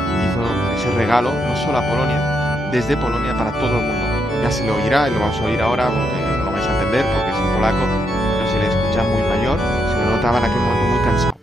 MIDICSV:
0, 0, Header, 1, 2, 480
1, 0, Start_track
1, 0, Key_signature, 2, "major"
1, 0, Tempo, 768246
1, 755, Time_signature, 3, 2, 24, 8
1, 3159, Tempo, 750939
1, 7153, End_track
2, 0, Start_track
2, 0, Title_t, "Pipe organ"
2, 0, Program_c, 0, 19
2, 0, Note_on_c, 0, 61, 74
2, 0, Note_on_c, 0, 76, 75
2, 36, Note_on_c, 0, 64, 77
2, 37, Note_on_c, 0, 54, 85
2, 38, Note_on_c, 0, 42, 87
2, 184, Note_off_c, 0, 64, 0
2, 185, Note_off_c, 0, 42, 0
2, 185, Note_off_c, 0, 54, 0
2, 211, Note_off_c, 0, 61, 0
2, 211, Note_off_c, 0, 76, 0
2, 272, Note_on_c, 0, 74, 73
2, 274, Note_on_c, 0, 55, 91
2, 274, Note_on_c, 0, 62, 72
2, 275, Note_on_c, 0, 43, 82
2, 275, Note_on_c, 0, 59, 80
2, 422, Note_off_c, 0, 55, 0
2, 423, Note_off_c, 0, 43, 0
2, 423, Note_off_c, 0, 62, 0
2, 517, Note_on_c, 0, 42, 70
2, 518, Note_on_c, 0, 54, 78
2, 519, Note_on_c, 0, 62, 59
2, 620, Note_off_c, 0, 62, 0
2, 636, Note_on_c, 0, 64, 63
2, 666, Note_off_c, 0, 42, 0
2, 666, Note_off_c, 0, 54, 0
2, 686, Note_off_c, 0, 74, 0
2, 688, Note_off_c, 0, 59, 0
2, 739, Note_off_c, 0, 64, 0
2, 755, Note_on_c, 0, 38, 71
2, 755, Note_on_c, 0, 62, 69
2, 755, Note_on_c, 0, 78, 70
2, 756, Note_on_c, 0, 50, 70
2, 757, Note_on_c, 0, 57, 68
2, 860, Note_off_c, 0, 57, 0
2, 877, Note_on_c, 0, 55, 59
2, 981, Note_off_c, 0, 55, 0
2, 996, Note_on_c, 0, 54, 61
2, 1101, Note_off_c, 0, 54, 0
2, 1118, Note_on_c, 0, 55, 63
2, 1223, Note_off_c, 0, 55, 0
2, 1243, Note_on_c, 0, 57, 70
2, 1346, Note_off_c, 0, 57, 0
2, 1362, Note_on_c, 0, 59, 60
2, 1465, Note_off_c, 0, 59, 0
2, 1481, Note_on_c, 0, 57, 58
2, 1585, Note_off_c, 0, 57, 0
2, 1587, Note_off_c, 0, 38, 0
2, 1587, Note_off_c, 0, 62, 0
2, 1587, Note_off_c, 0, 78, 0
2, 1588, Note_off_c, 0, 50, 0
2, 1601, Note_on_c, 0, 55, 52
2, 1705, Note_off_c, 0, 55, 0
2, 1720, Note_on_c, 0, 33, 62
2, 1720, Note_on_c, 0, 45, 67
2, 1721, Note_on_c, 0, 57, 63
2, 1721, Note_on_c, 0, 64, 70
2, 1721, Note_on_c, 0, 76, 66
2, 1825, Note_off_c, 0, 57, 0
2, 1844, Note_on_c, 0, 59, 57
2, 1948, Note_off_c, 0, 59, 0
2, 1963, Note_on_c, 0, 61, 55
2, 2068, Note_off_c, 0, 61, 0
2, 2087, Note_on_c, 0, 62, 61
2, 2136, Note_off_c, 0, 33, 0
2, 2136, Note_off_c, 0, 45, 0
2, 2136, Note_off_c, 0, 76, 0
2, 2137, Note_off_c, 0, 64, 0
2, 2189, Note_off_c, 0, 62, 0
2, 2202, Note_on_c, 0, 33, 69
2, 2202, Note_on_c, 0, 62, 73
2, 2202, Note_on_c, 0, 74, 70
2, 2203, Note_on_c, 0, 45, 63
2, 2204, Note_on_c, 0, 66, 69
2, 2351, Note_off_c, 0, 33, 0
2, 2351, Note_off_c, 0, 62, 0
2, 2352, Note_off_c, 0, 45, 0
2, 2442, Note_on_c, 0, 33, 81
2, 2444, Note_on_c, 0, 45, 82
2, 2444, Note_on_c, 0, 61, 67
2, 2547, Note_off_c, 0, 61, 0
2, 2565, Note_on_c, 0, 59, 68
2, 2590, Note_off_c, 0, 33, 0
2, 2592, Note_off_c, 0, 45, 0
2, 2614, Note_off_c, 0, 74, 0
2, 2615, Note_off_c, 0, 66, 0
2, 2666, Note_off_c, 0, 59, 0
2, 2679, Note_on_c, 0, 57, 73
2, 2679, Note_on_c, 0, 73, 70
2, 2680, Note_on_c, 0, 37, 95
2, 2680, Note_on_c, 0, 49, 89
2, 2680, Note_on_c, 0, 69, 74
2, 2783, Note_off_c, 0, 57, 0
2, 2798, Note_on_c, 0, 61, 65
2, 2828, Note_off_c, 0, 37, 0
2, 2828, Note_off_c, 0, 49, 0
2, 2828, Note_off_c, 0, 69, 0
2, 2902, Note_off_c, 0, 61, 0
2, 2916, Note_on_c, 0, 50, 88
2, 2917, Note_on_c, 0, 38, 83
2, 2917, Note_on_c, 0, 59, 74
2, 2917, Note_on_c, 0, 66, 69
2, 3021, Note_off_c, 0, 59, 0
2, 3034, Note_on_c, 0, 57, 67
2, 3065, Note_off_c, 0, 38, 0
2, 3065, Note_off_c, 0, 50, 0
2, 3065, Note_off_c, 0, 66, 0
2, 3089, Note_off_c, 0, 73, 0
2, 3138, Note_off_c, 0, 57, 0
2, 3148, Note_on_c, 0, 67, 77
2, 3150, Note_on_c, 0, 52, 93
2, 3150, Note_on_c, 0, 55, 76
2, 3150, Note_on_c, 0, 71, 75
2, 3152, Note_on_c, 0, 40, 91
2, 3257, Note_off_c, 0, 55, 0
2, 3274, Note_on_c, 0, 57, 70
2, 3302, Note_off_c, 0, 52, 0
2, 3302, Note_off_c, 0, 71, 0
2, 3303, Note_off_c, 0, 40, 0
2, 3380, Note_off_c, 0, 57, 0
2, 3393, Note_on_c, 0, 38, 78
2, 3393, Note_on_c, 0, 74, 72
2, 3394, Note_on_c, 0, 50, 80
2, 3394, Note_on_c, 0, 59, 68
2, 3500, Note_off_c, 0, 59, 0
2, 3515, Note_on_c, 0, 55, 72
2, 3545, Note_off_c, 0, 38, 0
2, 3545, Note_off_c, 0, 50, 0
2, 3545, Note_off_c, 0, 74, 0
2, 3569, Note_off_c, 0, 67, 0
2, 3621, Note_off_c, 0, 55, 0
2, 3634, Note_on_c, 0, 49, 97
2, 3635, Note_on_c, 0, 37, 95
2, 3635, Note_on_c, 0, 57, 75
2, 3635, Note_on_c, 0, 64, 79
2, 3635, Note_on_c, 0, 76, 81
2, 3742, Note_off_c, 0, 57, 0
2, 3757, Note_on_c, 0, 59, 71
2, 3786, Note_off_c, 0, 49, 0
2, 3787, Note_off_c, 0, 37, 0
2, 3787, Note_off_c, 0, 64, 0
2, 3863, Note_off_c, 0, 59, 0
2, 3878, Note_on_c, 0, 61, 72
2, 3878, Note_on_c, 0, 64, 68
2, 3879, Note_on_c, 0, 35, 88
2, 3879, Note_on_c, 0, 47, 88
2, 3984, Note_off_c, 0, 61, 0
2, 3988, Note_off_c, 0, 64, 0
2, 4001, Note_on_c, 0, 64, 77
2, 4030, Note_off_c, 0, 35, 0
2, 4030, Note_off_c, 0, 47, 0
2, 4053, Note_off_c, 0, 76, 0
2, 4121, Note_on_c, 0, 33, 92
2, 4121, Note_on_c, 0, 73, 70
2, 4122, Note_on_c, 0, 66, 77
2, 4123, Note_on_c, 0, 45, 88
2, 4270, Note_off_c, 0, 33, 0
2, 4271, Note_off_c, 0, 66, 0
2, 4272, Note_off_c, 0, 45, 0
2, 4364, Note_on_c, 0, 31, 83
2, 4366, Note_on_c, 0, 43, 88
2, 4366, Note_on_c, 0, 67, 76
2, 4468, Note_off_c, 0, 67, 0
2, 4483, Note_on_c, 0, 69, 73
2, 4513, Note_off_c, 0, 31, 0
2, 4514, Note_off_c, 0, 43, 0
2, 4518, Note_off_c, 0, 64, 0
2, 4535, Note_off_c, 0, 73, 0
2, 4586, Note_off_c, 0, 69, 0
2, 4599, Note_on_c, 0, 30, 101
2, 4599, Note_on_c, 0, 71, 88
2, 4599, Note_on_c, 0, 74, 81
2, 4600, Note_on_c, 0, 42, 97
2, 4600, Note_on_c, 0, 62, 85
2, 4750, Note_off_c, 0, 62, 0
2, 4750, Note_off_c, 0, 74, 0
2, 4846, Note_on_c, 0, 61, 71
2, 4847, Note_on_c, 0, 76, 71
2, 4949, Note_off_c, 0, 61, 0
2, 4964, Note_on_c, 0, 62, 73
2, 4995, Note_off_c, 0, 76, 0
2, 5015, Note_off_c, 0, 71, 0
2, 5016, Note_off_c, 0, 30, 0
2, 5016, Note_off_c, 0, 42, 0
2, 5068, Note_off_c, 0, 62, 0
2, 5085, Note_on_c, 0, 33, 88
2, 5085, Note_on_c, 0, 73, 80
2, 5086, Note_on_c, 0, 69, 88
2, 5087, Note_on_c, 0, 45, 83
2, 5087, Note_on_c, 0, 61, 70
2, 5234, Note_off_c, 0, 33, 0
2, 5236, Note_off_c, 0, 45, 0
2, 5236, Note_off_c, 0, 61, 0
2, 5325, Note_on_c, 0, 52, 88
2, 5327, Note_on_c, 0, 32, 77
2, 5327, Note_on_c, 0, 44, 76
2, 5429, Note_off_c, 0, 32, 0
2, 5429, Note_off_c, 0, 44, 0
2, 5441, Note_on_c, 0, 42, 74
2, 5443, Note_on_c, 0, 30, 69
2, 5473, Note_off_c, 0, 52, 0
2, 5499, Note_off_c, 0, 69, 0
2, 5546, Note_off_c, 0, 42, 0
2, 5547, Note_off_c, 0, 30, 0
2, 5559, Note_on_c, 0, 56, 103
2, 5561, Note_on_c, 0, 68, 85
2, 5562, Note_on_c, 0, 28, 83
2, 5562, Note_on_c, 0, 40, 82
2, 5666, Note_off_c, 0, 28, 0
2, 5666, Note_off_c, 0, 40, 0
2, 5690, Note_on_c, 0, 32, 80
2, 5690, Note_on_c, 0, 44, 80
2, 5709, Note_off_c, 0, 56, 0
2, 5790, Note_off_c, 0, 32, 0
2, 5790, Note_off_c, 0, 44, 0
2, 5802, Note_on_c, 0, 30, 74
2, 5802, Note_on_c, 0, 42, 84
2, 5803, Note_on_c, 0, 57, 94
2, 5905, Note_off_c, 0, 30, 0
2, 5905, Note_off_c, 0, 42, 0
2, 5907, Note_off_c, 0, 73, 0
2, 5920, Note_on_c, 0, 40, 67
2, 5923, Note_on_c, 0, 28, 77
2, 5950, Note_off_c, 0, 57, 0
2, 5972, Note_off_c, 0, 68, 0
2, 6023, Note_off_c, 0, 40, 0
2, 6025, Note_off_c, 0, 28, 0
2, 6044, Note_on_c, 0, 59, 110
2, 6045, Note_on_c, 0, 66, 83
2, 6045, Note_on_c, 0, 74, 83
2, 6046, Note_on_c, 0, 26, 80
2, 6047, Note_on_c, 0, 38, 89
2, 6146, Note_off_c, 0, 26, 0
2, 6147, Note_off_c, 0, 38, 0
2, 6162, Note_on_c, 0, 40, 80
2, 6163, Note_on_c, 0, 28, 78
2, 6190, Note_off_c, 0, 59, 0
2, 6264, Note_off_c, 0, 28, 0
2, 6264, Note_off_c, 0, 40, 0
2, 6282, Note_on_c, 0, 42, 78
2, 6284, Note_on_c, 0, 57, 101
2, 6285, Note_on_c, 0, 30, 78
2, 6383, Note_off_c, 0, 42, 0
2, 6385, Note_off_c, 0, 30, 0
2, 6403, Note_on_c, 0, 26, 76
2, 6405, Note_on_c, 0, 38, 80
2, 6430, Note_off_c, 0, 57, 0
2, 6453, Note_off_c, 0, 66, 0
2, 6453, Note_off_c, 0, 74, 0
2, 6504, Note_off_c, 0, 26, 0
2, 6505, Note_off_c, 0, 38, 0
2, 6520, Note_on_c, 0, 56, 99
2, 6522, Note_on_c, 0, 28, 83
2, 6522, Note_on_c, 0, 40, 85
2, 6522, Note_on_c, 0, 68, 90
2, 6522, Note_on_c, 0, 71, 91
2, 6623, Note_off_c, 0, 28, 0
2, 6623, Note_off_c, 0, 40, 0
2, 6639, Note_on_c, 0, 42, 85
2, 6640, Note_on_c, 0, 30, 83
2, 6668, Note_off_c, 0, 56, 0
2, 6741, Note_off_c, 0, 42, 0
2, 6742, Note_off_c, 0, 30, 0
2, 6757, Note_on_c, 0, 44, 85
2, 6758, Note_on_c, 0, 32, 78
2, 6758, Note_on_c, 0, 54, 94
2, 6860, Note_off_c, 0, 44, 0
2, 6861, Note_off_c, 0, 32, 0
2, 6878, Note_on_c, 0, 35, 90
2, 6878, Note_on_c, 0, 47, 85
2, 6906, Note_off_c, 0, 54, 0
2, 7002, Note_on_c, 0, 52, 105
2, 7148, Note_off_c, 0, 52, 0
2, 7153, Note_off_c, 0, 35, 0
2, 7153, Note_off_c, 0, 47, 0
2, 7153, Note_off_c, 0, 68, 0
2, 7153, Note_off_c, 0, 71, 0
2, 7153, End_track
0, 0, End_of_file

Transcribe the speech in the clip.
Hizo ese regalo no solo a Polonia, desde Polonia para todo el mundo. Ya se le oirá y lo vamos a oír ahora, aunque no lo vais a entender porque es en polaco, pero se le escucha muy mayor, se le notaba en aquel momento muy cansado.